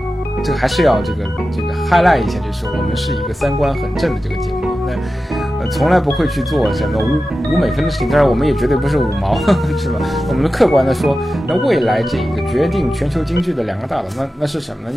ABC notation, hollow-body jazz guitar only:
X:1
M:4/4
L:1/8
Q:"Swing" 1/4=179
K:G#m
V:1 name="Hollow-body jazz guitar"
z2 [G,B,FA] z2 [G,B,FA] z2 | [G,B,FA] z4 [G,B,FA] z2 | [E,B,D] z6 [G,B,FA] | z3 [G,B,FA] z [G,B,FA] z [E,B,D] |
z2 [E,B,D] z4 [E,B,D]- | [E,B,D]2 z [E,B,D]3 z2 | [G,B,FA] z6 [D,=G,CE] | z3 [D,=G,CE]3 z2 |
z [E,G,B,D] z [E,G,B,D] z4 | [D,=G,CE] z6 z |]